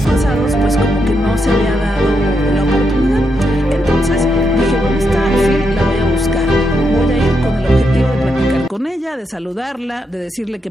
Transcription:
0.05 sub bass G1, tuba G1, double bass section G2, cello section D3, synth pluck G3, french horn section D4, viola section G4, violin section A#4 G5, impact
0.29 tuba G1, double bass section G2, synth pluck D4, viola section G4, violin section A4
0.53 tuba G1, double bass section G2, synth pluck A#3, viola section G4, violin section A#4, grand piano F5
0.77 tuba G1, double bass section G2, synth pluck G3, viola section G4, violin section A#4
1.00 tuba G1, double bass section G2, cello section E3, synth pluck A#3, french horn section E4, viola section G4, violin section A4
1.24 tuba G1, double bass section G2, viola section G4, synth pluck G4, violin section A#4
1.48 tuba G1, double bass section G2, synth pluck G3, viola section G4, violin section A#4
1.95 tuba G1, double bass section G2, cello section D3, synth pluck G3, french horn section D4, viola section G4, violin section A#4
2.19 tuba G1, double bass section G2, synth pluck D4, viola section G4, violin section A4
2.43 tuba G1, double bass section G2, synth pluck A#3, viola section G4, violin section A#4
2.67 tuba G1, double bass section G2, synth pluck G3, viola section G4, violin section A#4
2.90 tuba G1, double bass section G2, cello section C3, synth pluck A#3, french horn section C4, viola section G4, violin section A4
3.15 tuba G1, double bass section G2, synth pluck G4, viola section G4, violin section A#4
3.38 tuba G1, double bass section G2, cello section D3, synth pluck G3, french horn section D4, viola section G4, violin section A#4
3.63 grand piano C5
3.85 tuba E1, sub bass E1, double bass section E2, cello section E3, synth pluck E3, french horn section E4, viola section G4, violin section B4 G5
4.10 tuba E1, double bass section E2, synth pluck B3, viola section G4, violin section A#4, grand piano D5
4.33 tuba E1, double bass section E2, synth pluck G3, viola section G4, violin section B4
4.57 tuba E1, double bass section E2, synth pluck E3, viola section G4, violin section B4
4.81 tuba E1, double bass section E2, synth pluck G3, cello section G3, french horn section G4, viola section G4, violin section A#4
5.06 tuba E1, double bass section E2, synth pluck E4, viola section G4, violin section B4
5.29 tuba E1, double bass section E2, synth pluck E3, viola section G4, violin section B4
5.76 tuba E1, double bass section E2, cello section E3, synth pluck E3, french horn section E4, viola section G4, violin section B4
6.00 tuba E1, double bass section E2, synth pluck B3, viola section G4, violin section A#4
6.23 tuba E1, double bass section E2, synth pluck G3, viola section G4, violin section B4
6.48 tuba E1, double bass section E2, synth pluck E3, viola section G4, violin section B4
6.71 tuba E1, double bass section E2, cello section D3, synth pluck G3, french horn section D4, viola section G4, violin section A#4
6.95 tuba E1, double bass section E2, synth pluck E4, viola section G4, violin section B4
7.19 tuba E1, double bass section E2, cello section B2, synth pluck E3, french horn section B3, viola section G4, violin section B4
7.44 grand piano E4 E5
7.67 double bass section C2, sub bass C2, tuba C2, cello section C3, synth pluck C3, french horn section C4, viola section G4, violin section C5 E5
7.91 double bass section C2, tuba C2, synth pluck G3, viola section G4, violin section A#4
8.15 double bass section C2, tuba C2, synth pluck E3, viola section G4, violin section C5
8.38 double bass section C2, tuba C2, synth pluck C3, viola section G4, violin section C5
8.62 tuba C2, double bass section C2, synth pluck E3, cello section E3, french horn section E4, viola section G4, violin section A#4

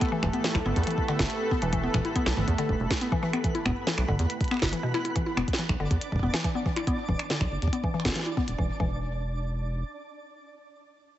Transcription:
Already playing: analog synth pad A3 E4 G4 A4, synth texture B3 B5
0.01 synth arpeggio sound B3, finger snap, kick, closed hi-hat
0.05 finger snap
0.09 synth arpeggio sound E3, finger snap
0.23 analog synth bass E1, synth arpeggio sound E3, finger snap, kick, mid tom
0.34 synth arpeggio sound B3, closed hi-hat
0.44 synth arpeggio sound E3, snare, closed hi-hat
0.55 analog synth bass B1, synth arpeggio sound E4, finger snap, kick
0.66 analog synth bass G1, synth arpeggio sound B3, mid tom
0.76 analog synth bass E2, kick, closed hi-hat
0.83 closed hi-hat
0.87 synth arpeggio sound E3, closed hi-hat
0.91 closed hi-hat
0.98 kick
1.08 synth arpeggio sound D3, finger snap
1.19 analog synth bass G1, kick, snare, closed hi-hat
1.30 closed hi-hat
1.51 synth arpeggio sound B3, kick
1.62 analog synth bass E1, synth arpeggio sound E3, closed hi-hat
1.73 synth arpeggio sound E3, kick, closed hi-hat
1.83 synth arpeggio sound B3
1.94 analog synth bass E1, synth arpeggio sound E3, finger snap, kick, mid tom
2.05 synth arpeggio sound E4, closed hi-hat
2.16 synth arpeggio sound B3, kick, closed hi-hat
2.26 analog synth bass B1, finger snap, snare
2.37 analog synth bass G1, synth arpeggio sound E3, mid tom
2.48 analog synth bass E2, kick, closed hi-hat
2.58 synth arpeggio sound D3, closed hi-hat
2.69 analog synth bass E1, kick
2.80 analog synth bass E1
2.91 kick, snare, closed hi-hat
3.01 synth arpeggio sound B3, closed hi-hat
3.12 synth arpeggio sound E3, kick
3.23 synth arpeggio sound E3
3.33 synth arpeggio sound B3, finger snap, closed hi-hat
3.44 synth arpeggio sound E3, kick, closed hi-hat
3.55 synth arpeggio sound E4, closed hi-hat
3.66 analog synth bass E1, synth arpeggio sound B3, finger snap, kick, mid tom
3.87 synth arpeggio sound E3, snare, closed hi-hat
3.98 analog synth bass B1, finger snap, closed hi-hat
4.08 analog synth bass G1, synth arpeggio sound D3, kick, mid tom
4.19 analog synth bass E2, closed hi-hat
4.30 closed hi-hat
4.41 kick, closed hi-hat
4.44 closed hi-hat
4.48 synth arpeggio sound B3, finger snap, closed hi-hat
4.54 finger snap
4.57 finger snap
4.59 synth arpeggio sound E4, finger snap, kick
4.62 analog synth bass G1, finger snap, snare, closed hi-hat
4.65 finger snap
4.67 finger snap
4.70 synth arpeggio sound E3, finger snap, closed hi-hat
4.83 synth arpeggio sound B2
4.94 synth arpeggio sound E4, finger snap
5.05 synth arpeggio sound E4, closed hi-hat
5.15 synth arpeggio sound E3, synth texture D4 D5, kick, closed hi-hat
5.26 synth arpeggio sound E4
5.37 analog synth bass E1, synth arpeggio sound B3, finger snap
5.48 kick, closed hi-hat
5.53 snare
5.59 synth arpeggio sound E3, closed hi-hat
5.69 analog synth bass B1, finger snap, kick
5.80 analog synth bass G1, synth arpeggio sound D3
5.91 analog synth bass E2, kick, closed hi-hat
6.01 closed hi-hat
6.12 analog synth bass E1, kick
6.16 kick
6.19 kick
6.23 analog synth bass E1, synth arpeggio sound B3, kick
6.26 kick
6.30 synth arpeggio sound E3, kick, snare, closed hi-hat
6.44 synth arpeggio sound E3, kick, closed hi-hat
6.55 synth arpeggio sound B3
6.66 synth arpeggio sound E3, kick
6.76 synth arpeggio sound E4, finger snap, closed hi-hat
6.87 synth arpeggio sound B3, kick, closed hi-hat
7.08 analog synth bass E1, synth arpeggio sound E3, kick
7.19 finger snap, closed hi-hat
7.30 synth arpeggio sound D3, snare, closed hi-hat
7.41 analog synth bass B1, finger snap, kick
7.52 analog synth bass G1
7.62 analog synth bass E2, closed hi-hat
7.68 kick
7.73 synth arpeggio sound B3, closed hi-hat
7.83 synth arpeggio sound E3, kick
7.94 synth arpeggio sound E3
8.00 finger snap
8.05 analog synth bass G1, synth arpeggio sound B3, kick, snare, closed hi-hat
8.09 snare
8.12 synth arpeggio sound E3, snare
8.16 snare, closed hi-hat
8.19 snare
8.23 synth arpeggio sound E4, snare
8.37 synth arpeggio sound B3, kick
8.48 analog synth bass E1, closed hi-hat
8.58 analog synth bass E1, synth arpeggio sound E3, kick
8.80 analog synth bass E1, synth arpeggio sound E3, kick

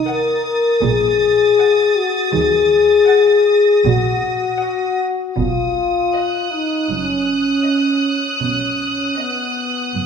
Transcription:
Already playing: violin section D#6
0.06 french horn section A#4, violin section F#5 A6
0.81 double bass section A#1, cello section A#2, french horn section G#4
1.58 violin section F#5
1.96 french horn section F#4
2.33 double bass section D#2, cello section D#3, french horn section G#4
3.09 violin section F#5
3.74 violin section A#6
3.85 double bass section A#1, cello section A#2, french horn section F#4
4.61 violin section F#5
5.37 double bass section B1, cello section B2, french horn section F4, violin section D#6, taiko
6.14 violin section D#5 F#6
6.52 french horn section D#4
6.89 double bass section F#1, cello section F#2, french horn section C#4
7.64 violin section D#5
8.41 double bass section B1, cello section B2, french horn section C#4
9.17 french horn section B3, violin section D#5
9.93 double bass section F#1, cello section F#2

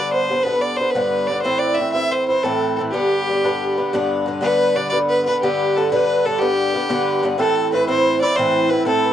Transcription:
Already playing: bouzouki G2 D3 B3 D4, fiddle D5, vibraphone D5
0.13 fiddle C5, vibraphone C5
0.29 bouzouki G2 D3 B3 D4
0.43 bouzouki D3 B3 D4, fiddle B4
0.47 bouzouki G2
0.61 fiddle D5, vibraphone D5
0.77 bouzouki D4, fiddle C5
0.81 bouzouki D3 B3, vibraphone C5
0.90 fiddle B4
0.95 bouzouki G2 D3 B3 D4, vibraphone B4
1.27 bouzouki G2 D3, fiddle D5
1.31 bouzouki B3 D4
1.42 bouzouki A2 E3 C4 E4, fiddle C5
1.47 vibraphone C5
1.59 fiddle D5
1.66 vibraphone D5
1.74 bouzouki A2, fiddle E5
1.79 bouzouki E3 C4 E4, vibraphone E5
1.92 bouzouki A2 E3 C4 E4, fiddle E5, vibraphone E5
2.11 fiddle C5, vibraphone C5
2.27 bouzouki E3 C4 E4, vibraphone C5, fiddle C5
2.44 bouzouki A2 E3 C4 E4, fiddle A4, vibraphone A4
2.79 bouzouki A2 E3 C4 E4
2.92 bouzouki G2 D3 B3 D4, fiddle G4, vibraphone G4
3.30 bouzouki G2 D3 B3 D4
3.44 bouzouki G2 D3 B3 D4
3.78 bouzouki D3 B3 D4
3.93 bouzouki G2 D3 B3 D4
4.26 bouzouki G2 D3 B3 D4
4.41 bouzouki G2 D3 B3 D4, vibraphone B4, fiddle B4
4.76 bouzouki G2 D3 B3 D4, fiddle D5, vibraphone D5
4.89 bouzouki D3 B3 D4, fiddle D5
4.93 bouzouki G2, vibraphone D5
5.09 fiddle B4, vibraphone B4
5.26 bouzouki B3 D4, fiddle B4
5.30 bouzouki D3
5.42 bouzouki G2 D3 B3 D4, fiddle G4, vibraphone G4
5.76 bouzouki G2 D3 B3 D4, fiddle A4
5.92 bouzouki G2 D3 B3 D4, fiddle B4, vibraphone B4
6.26 bouzouki G2 D3 B3 D4, fiddle A4, vibraphone A4
6.39 bouzouki D3 B3 D4, fiddle G4, vibraphone G4
6.43 bouzouki G2
6.74 bouzouki D3 B3 D4
6.89 bouzouki G2 D3 B3 D4
7.23 bouzouki G2 D3 B3 D4
7.38 bouzouki A2 E3 C4 E4, vibraphone A4, fiddle A4
7.72 bouzouki A2 E3 C4 E4, fiddle B4, vibraphone B4
7.88 bouzouki A2 E3 C4 E4, fiddle C5, vibraphone C5
8.21 bouzouki E3 C4 E4, fiddle D5, vibraphone D5
8.36 bouzouki A2 E3 C4 E4, fiddle C5, vibraphone C5
8.69 bouzouki A2 E3 C4 E4, fiddle B4, vibraphone B4
8.85 bouzouki A2 E3 C4 E4, fiddle A4, vibraphone A4
9.05 vibraphone B4

